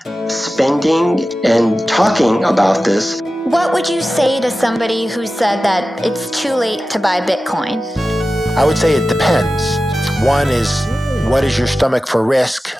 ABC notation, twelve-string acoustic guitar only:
X:1
M:4/4
L:1/8
Q:1/4=122
K:A
V:1 name="Twelve-string acoustic guitar"
[A,,E,A,CE] [A,CE] [E,A,CE] [A,CE]2 [A,CE] [E,A,CE]2 | [=G,,D,E,=G,B,E] [E,G,B,E] [E,G,B,E] [E,G,B,E]2 [E,G,B,E] [E,G,B,E]2 | [E,,B,,F,G,B,E] [F,G,B,E] [F,G,B,E] [F,G,B,E]2 [F,G,B,E] [F,G,B,E]2 | [B,,F,B,^DF] [B,DF] [F,B,DF] [B,DF]2 [B,DF] [F,B,DF]2 |
[A,,E,A,CA] [A,CA] [E,A,CA] [A,CA]2 [A,CA] [E,A,CA]2 | [=G,,D,E,=G,B,=G] [E,G,B,G] [E,G,B,G] [E,G,B,G]2 [E,G,B,G] [E,G,B,G]2 |]